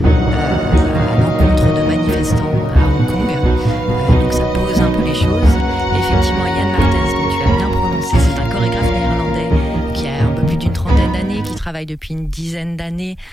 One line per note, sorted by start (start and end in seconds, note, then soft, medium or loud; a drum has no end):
0.03 0.11 D#2 medium
0.03 0.12 D#3 medium
0.03 2.71 D#3 medium
0.03 0.68 D#3 medium
0.03 0.25 F#3 medium
0.03 2.72 F#3 medium
0.03 2.73 A#3 medium
0.03 0.25 D#4 medium
0.03 2.73 D#4 medium
0.03 2.71 F#4 medium
0.03 2.71 A#4 medium
0.03 2.72 D#5 medium
0.03 0.91 F#5 medium
0.03 taiko medium
0.03 tam-tam medium
0.26 0.34 D#2 soft
0.26 0.34 D#3 soft
0.26 0.36 F#3 soft
0.26 0.36 D#4 soft
0.26 taiko low-mid soft
0.49 0.58 D#2 medium
0.49 0.57 D#3 soft
0.49 0.58 F#3 soft
0.49 0.58 D#4 soft
0.71 0.80 D#2 medium
0.71 0.79 D#3 medium
0.71 0.93 F#3 medium
0.71 0.93 D#4 medium
0.71 taiko medium
0.94 1.03 D#2 medium
0.94 1.02 D#3 soft
0.94 1.03 F#3 soft
0.94 1.03 D#4 medium
0.94 1.39 F5 medium
0.94 taiko low-mid soft
1.17 1.26 D#2 soft
1.17 1.25 D#3 soft
1.17 1.26 F#3 medium
1.17 1.26 D#4 medium
1.17 taiko low-mid medium
1.40 1.48 D#2 medium
1.40 1.48 D#3 medium
1.40 1.61 F#3 medium
1.40 1.61 D#4 medium
1.40 2.30 D#5 medium
1.40 taiko medium
1.62 1.71 D#2 soft
1.62 1.70 D#3 soft
1.62 1.70 F#3 soft
1.62 1.70 D#4 soft
1.62 taiko low-mid soft
1.85 1.93 D#2 soft
1.85 1.93 D#3 soft
1.85 1.94 F#3 soft
1.85 1.93 D#4 soft
2.07 2.16 D#2 medium
2.07 2.15 D#3 medium
2.07 2.29 F#3 medium
2.07 2.29 D#4 medium
2.07 taiko medium
2.30 2.39 D#2 soft
2.30 2.38 D#3 soft
2.30 2.38 F#3 soft
2.30 2.38 D#4 soft
2.30 2.76 A#4 medium
2.30 taiko low-mid soft
2.53 2.62 D#2 soft
2.53 2.61 D#3 soft
2.53 2.61 F#3 soft
2.53 2.61 D#4 soft
2.53 taiko low-mid soft
2.75 2.84 B1 medium
2.75 2.83 B2 medium
2.75 5.41 D#3 medium
2.75 2.97 F#3 medium
2.75 5.40 F#3 medium
2.75 5.45 B3 medium
2.75 2.97 D#4 medium
2.75 5.40 D#4 medium
2.75 5.40 F#4 soft
2.75 6.30 B4 medium
2.75 5.40 B4 medium
2.75 3.63 F#5 medium
2.75 taiko medium
2.99 3.07 B1 soft
2.99 3.07 B2 soft
2.99 3.07 F#3 soft
2.99 3.07 D#4 soft
2.99 taiko low-mid soft
3.21 3.29 B1 soft
3.21 3.29 B2 soft
3.21 3.29 F#3 soft
3.21 3.29 D#4 soft
3.43 3.51 B1 medium
3.43 3.51 B2 medium
3.43 3.64 F#3 medium
3.43 3.64 D#4 medium
3.43 taiko medium
3.65 3.74 B1 soft
3.65 3.74 B2 soft
3.65 3.74 F#3 soft
3.65 3.74 D#4 soft
3.65 4.10 F5 medium
3.65 taiko low-mid soft
3.88 3.96 B1 soft
3.88 3.96 B2 soft
3.88 3.96 F#3 soft
3.88 3.96 D#4 soft
3.88 taiko low-mid soft
4.10 4.18 B1 medium
4.10 4.18 B2 medium
4.10 4.31 F#3 medium
4.10 4.31 D#4 medium
4.10 4.99 D#5 medium
4.10 taiko loud
4.32 4.40 B1 soft
4.32 4.40 B2 soft
4.32 4.41 F#3 soft
4.32 4.41 D#4 soft
4.54 4.62 B1 medium
4.54 4.63 B2 soft
4.54 4.63 F#3 soft
4.54 4.63 D#4 medium
4.76 4.84 B1 medium
4.76 4.85 B2 medium
4.76 4.98 F#3 medium
4.76 4.98 D#4 medium
4.76 taiko high medium
4.99 5.08 B1 medium
4.99 5.08 B2 medium
4.99 5.07 F#3 soft
4.99 5.07 D#4 soft
4.99 5.43 D#5 medium
4.99 taiko high medium
5.21 5.30 B1 soft
5.21 5.30 B2 soft
5.21 5.29 F#3 medium
5.21 5.29 D#4 medium
5.21 taiko low medium
5.43 5.51 F#1 medium
5.43 5.52 F#2 medium
5.43 7.97 C#3 medium
5.43 7.97 F#3 medium
5.43 5.65 A#3 medium
5.43 8.10 C#4 medium
5.43 5.65 C#4 medium
5.43 8.10 F#4 medium
5.43 8.11 F#4 medium
5.43 6.80 F#5 loud
5.43 7.98 A#5 medium
5.43 taiko medium
5.66 5.75 F#1 medium
5.66 5.74 F#2 soft
5.66 5.75 A#3 soft
5.66 5.75 C#4 soft
5.89 5.97 F#1 medium
5.89 5.97 F#2 medium
5.89 5.97 A#3 medium
5.89 5.97 C#4 medium
6.10 6.20 F#1 medium
6.10 6.20 F#2 medium
6.10 6.32 A#3 medium
6.10 6.32 C#4 medium
6.10 taiko medium
6.33 6.42 F#1 medium
6.33 6.42 F#2 medium
6.33 6.41 A#3 medium
6.33 6.41 C#4 medium
6.33 8.13 A#4 medium
6.56 6.65 F#1 medium
6.56 6.64 F#2 medium
6.56 6.65 A#3 medium
6.56 6.65 C#4 soft
6.78 6.89 F#1 medium
6.78 6.87 F#2 medium
6.78 7.00 A#3 medium
6.78 7.00 C#4 medium
6.78 7.45 C#6 loud
6.78 taiko medium
7.02 7.11 F#1 medium
7.02 7.10 F#2 medium
7.02 7.10 A#3 medium
7.02 7.10 C#4 soft
7.24 7.32 F#1 medium
7.24 7.32 F#2 medium
7.24 7.32 A#3 medium
7.24 7.32 C#4 medium
7.46 7.55 F#1 medium
7.46 7.54 F#2 medium
7.46 7.67 A#3 medium
7.46 7.68 C#4 medium
7.46 7.69 B5 medium
7.46 taiko medium
7.69 7.78 F#1 medium
7.69 7.77 F#2 medium
7.69 7.77 A#3 soft
7.69 7.77 C#4 medium
7.69 8.14 A#5 medium
7.91 8.00 F#1 soft
7.91 8.00 F#2 soft
7.91 7.99 A#3 soft
7.91 7.99 C#4 medium
8.14 8.22 A#1 medium
8.14 8.22 A#2 medium
8.14 10.63 A#2 medium
8.14 8.79 A#2 medium
8.14 8.35 A#3 medium
8.14 10.63 A#3 medium
8.14 8.35 C#4 medium
8.14 10.64 C#4 medium
8.14 9.49 F4 medium
8.14 9.52 F4 medium
8.14 10.65 A#4 medium
8.14 10.63 A#4 medium
8.14 9.52 F5 medium
8.14 taiko medium
8.36 8.45 A#1 soft
8.36 8.44 A#2 medium
8.36 8.44 A#3 soft
8.36 8.45 C#4 soft
8.59 8.68 A#1 soft
8.59 8.67 A#2 soft
8.59 8.67 A#3 soft
8.59 8.67 C#4 soft
8.81 8.90 A#1 medium
8.81 8.89 A#2 medium
8.81 9.03 A#3 medium
8.81 9.03 C#4 medium
8.81 taiko medium
9.04 9.14 A#1 soft
9.04 9.12 A#2 soft
9.04 9.12 A#3 soft
9.04 9.12 C#4 soft
9.27 9.36 A#1 soft
9.27 9.35 A#2 soft
9.27 9.35 A#3 soft
9.27 9.35 C#4 soft
9.50 9.60 D#2 medium
9.50 9.59 D#3 medium
9.50 9.72 A#3 medium
9.50 9.72 C#4 soft
9.50 10.67 G4 soft
9.50 10.70 G4 soft
9.50 10.42 D#5 medium
9.50 taiko medium
9.73 9.82 D#2 soft
9.73 9.81 D#3 soft
9.73 9.82 A#3 soft
9.73 9.82 C#4 soft
9.96 10.05 D#2 soft
9.96 10.04 D#3 soft
9.96 10.06 A#3 soft
9.96 10.06 C#4 soft
10.19 10.29 D#2 soft
10.19 10.27 D#3 soft
10.19 10.42 A#3 soft
10.19 10.42 C#4 soft
10.19 taiko low-mid medium
10.42 10.52 D#2 soft
10.42 10.50 D#3 soft
10.42 10.52 A#3 soft
10.42 10.52 C#4 soft
10.42 taiko mid medium
10.65 10.75 D#2 soft
10.65 10.73 D#3 soft
10.65 10.75 A#3 soft
10.65 10.75 C#4 soft
10.65 taiko low medium
10.88 11.11 G#1 medium
10.88 11.11 D#3 medium
10.88 11.59 G#3 medium
10.88 11.52 B3 medium
10.88 11.59 D#4 medium
10.88 11.53 B4 medium
10.88 11.53 B5 medium
10.88 taiko medium
11.12 11.21 G#1 soft
11.12 11.20 G#3 soft
11.35 11.43 G#1 soft
11.35 11.43 B3 soft
11.56 11.59 D#3 soft
11.56 11.59 A#3 medium